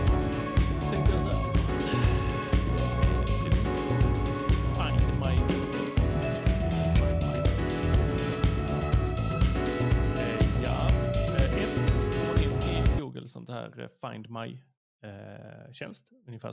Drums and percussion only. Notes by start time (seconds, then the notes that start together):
0.07 kick, closed hi-hat, tambourine, high conga
0.21 closed hi-hat, tambourine
0.32 open hi-hat, tambourine, low conga
0.46 closed hi-hat, tambourine
0.57 kick, snare, closed hi-hat, tambourine
0.70 closed hi-hat, tambourine, high conga
0.81 open hi-hat, tambourine
0.95 closed hi-hat, tambourine
1.06 kick, closed hi-hat, tambourine
1.19 closed hi-hat, tambourine
1.31 open hi-hat, tambourine
1.44 closed hi-hat, tambourine, high conga
1.55 kick, snare, closed hi-hat, tambourine
1.68 closed hi-hat, tambourine
1.80 open hi-hat, tambourine
1.92 closed hi-hat, tambourine
2.04 kick, closed hi-hat, tambourine, high conga
2.18 closed hi-hat, tambourine
2.29 open hi-hat, tambourine, low conga
2.42 closed hi-hat, tambourine
2.53 kick, snare, closed hi-hat, tambourine
2.66 closed hi-hat, tambourine, high conga
2.78 open hi-hat, tambourine
2.91 closed hi-hat, tambourine
3.03 kick, closed hi-hat, tambourine
3.15 closed hi-hat, tambourine
3.27 open hi-hat, tambourine
3.40 closed hi-hat, tambourine, high conga
3.52 kick, snare, closed hi-hat, tambourine
3.65 closed hi-hat, tambourine
3.77 open hi-hat, tambourine
3.90 closed hi-hat, tambourine
4.01 kick, closed hi-hat, tambourine, high conga
4.14 closed hi-hat, tambourine
4.25 open hi-hat, tambourine, low conga
4.38 closed hi-hat, tambourine
4.49 kick, snare, closed hi-hat, tambourine
4.63 closed hi-hat, tambourine, high conga
4.74 open hi-hat, tambourine
4.88 closed hi-hat, tambourine
4.99 kick, closed hi-hat, tambourine
5.13 closed hi-hat, tambourine
5.24 open hi-hat, tambourine
5.37 kick, closed hi-hat, tambourine, high conga
5.49 snare, closed hi-hat, tambourine
5.62 closed hi-hat, tambourine
5.73 open hi-hat, tambourine
5.86 closed hi-hat, tambourine
5.97 kick, closed hi-hat, tambourine, high conga, shaker
6.11 closed hi-hat, tambourine, shaker
6.22 open hi-hat, tambourine, low conga
6.35 closed hi-hat, tambourine, shaker
6.46 kick, snare, closed hi-hat, tambourine, shaker
6.60 closed hi-hat, tambourine, high conga, shaker
6.71 open hi-hat, tambourine
6.84 closed hi-hat, tambourine, shaker
6.95 kick, closed hi-hat, tambourine, shaker
7.10 closed hi-hat, shaker
7.21 open hi-hat, tambourine
7.33 closed hi-hat, tambourine, high conga, shaker
7.45 kick, snare, closed hi-hat, tambourine, shaker
7.58 closed hi-hat, tambourine, shaker
7.69 open hi-hat, tambourine
7.83 closed hi-hat, tambourine, shaker
7.94 kick, closed hi-hat, tambourine, high conga, shaker
8.08 closed hi-hat, tambourine, shaker
8.18 open hi-hat, tambourine, low conga
8.32 closed hi-hat, tambourine, shaker
8.43 kick, snare, closed hi-hat, tambourine, shaker
8.57 closed hi-hat, tambourine, high conga, shaker
8.68 open hi-hat, tambourine
8.81 closed hi-hat, tambourine, shaker
8.92 kick, closed hi-hat, tambourine, shaker
9.05 closed hi-hat, tambourine, shaker
9.17 open hi-hat, tambourine
9.30 closed hi-hat, tambourine, high conga, shaker
9.41 kick, snare, closed hi-hat, tambourine, shaker
9.55 closed hi-hat, shaker
9.66 open hi-hat, tambourine
9.79 closed hi-hat, tambourine, shaker
9.91 kick, closed hi-hat, tambourine, high conga, shaker
10.04 closed hi-hat, tambourine, shaker
10.16 open hi-hat, tambourine, low conga
10.29 closed hi-hat, tambourine, shaker
10.40 kick, snare, closed hi-hat, tambourine, shaker
10.53 closed hi-hat, tambourine, high conga, shaker
10.64 open hi-hat, tambourine
10.78 closed hi-hat, tambourine, shaker
10.89 kick, closed hi-hat, tambourine, shaker
11.03 closed hi-hat, shaker
11.14 open hi-hat, tambourine
11.27 closed hi-hat, tambourine, high conga, shaker
11.38 kick, snare, closed hi-hat, tambourine, shaker
11.51 closed hi-hat, tambourine, shaker
11.62 open hi-hat, tambourine
11.76 closed hi-hat, shaker
11.88 kick, closed hi-hat, tambourine, high conga, shaker
12.01 closed hi-hat, tambourine, shaker
12.12 open hi-hat, tambourine, low conga
12.25 closed hi-hat, tambourine, shaker
12.37 kick, snare, closed hi-hat, tambourine, shaker
12.50 closed hi-hat, tambourine, high conga, shaker
12.61 open hi-hat, tambourine
12.74 closed hi-hat, tambourine, shaker
12.86 kick, closed hi-hat, tambourine, shaker